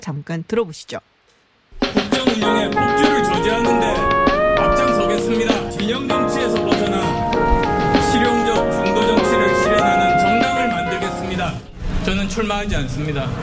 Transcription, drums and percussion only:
1.82 snare
1.97 snare
2.12 snare
2.27 snare
2.42 kick, closed hi-hat
2.58 closed hi-hat
2.72 kick, closed hi-hat
2.88 snare, closed hi-hat
3.03 snare, closed hi-hat
3.19 closed hi-hat
3.34 kick, snare, closed hi-hat
3.49 closed hi-hat
3.65 kick, closed hi-hat
3.80 closed hi-hat
3.95 closed hi-hat
4.11 kick, closed hi-hat
4.27 snare, closed hi-hat
4.57 kick, closed hi-hat
4.72 closed hi-hat
4.88 closed hi-hat
5.03 closed hi-hat
5.18 kick, closed hi-hat
5.35 closed hi-hat
5.49 snare, closed hi-hat
5.80 kick, closed hi-hat
5.95 closed hi-hat
6.10 kick, closed hi-hat
6.41 closed hi-hat
6.56 kick, snare, closed hi-hat
6.72 snare, closed hi-hat
6.87 kick
7.02 open hi-hat
7.17 closed hi-hat
7.33 kick, closed hi-hat
7.48 closed hi-hat
7.63 kick, closed hi-hat
7.79 snare, closed hi-hat
7.94 snare, closed hi-hat
8.24 kick, snare, closed hi-hat
8.40 closed hi-hat
8.56 kick, closed hi-hat
8.86 closed hi-hat
9.01 kick, snare, closed hi-hat
9.17 snare, closed hi-hat
9.48 open hi-hat
9.63 closed hi-hat
9.78 kick, closed hi-hat
9.94 closed hi-hat
10.09 closed hi-hat
10.26 snare, closed hi-hat
10.40 snare, closed hi-hat
10.71 kick, closed hi-hat
10.86 closed hi-hat
11.02 kick, closed hi-hat
11.18 closed hi-hat
11.33 closed hi-hat
11.48 kick, snare, closed hi-hat
11.64 snare
11.79 high tom
11.95 mid tom
12.10 floor tom

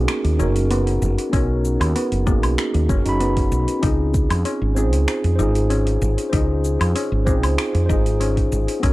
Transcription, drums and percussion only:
0.08 finger snap, open hi-hat, cabasa
0.25 open hi-hat
0.40 cabasa
0.56 open hi-hat, cabasa
0.71 open hi-hat, cabasa
0.87 open hi-hat
1.02 cabasa
1.18 open hi-hat, cabasa
1.33 kick, open hi-hat, cabasa
1.65 cabasa
1.81 open hi-hat, cabasa, low woodblock
1.96 open hi-hat, cabasa
2.12 open hi-hat
2.27 kick, cabasa
2.43 open hi-hat, cabasa, low woodblock
2.58 finger snap, open hi-hat, cabasa
2.74 open hi-hat
2.89 kick, cabasa
3.06 open hi-hat, cabasa
3.21 open hi-hat, cabasa
3.37 kick, open hi-hat
3.52 cabasa
3.68 open hi-hat, cabasa
3.83 kick, open hi-hat, cabasa
4.14 kick, cabasa
4.30 open hi-hat, cabasa, low woodblock
4.45 open hi-hat, cabasa
4.77 cabasa
4.93 open hi-hat, cabasa
5.08 finger snap, open hi-hat, cabasa
5.24 open hi-hat
5.39 cabasa
5.55 open hi-hat, cabasa
5.70 open hi-hat, cabasa
5.87 open hi-hat
6.02 cabasa
6.18 open hi-hat, cabasa
6.33 kick, open hi-hat, cabasa
6.64 cabasa
6.81 open hi-hat, cabasa, low woodblock
6.96 open hi-hat, cabasa
7.27 kick, cabasa
7.43 open hi-hat, cabasa, low woodblock
7.58 finger snap, open hi-hat, cabasa
7.75 open hi-hat
7.90 kick, cabasa
8.06 open hi-hat, cabasa
8.21 open hi-hat, cabasa
8.37 kick, open hi-hat
8.52 cabasa
8.68 open hi-hat, cabasa
8.83 kick, open hi-hat, cabasa

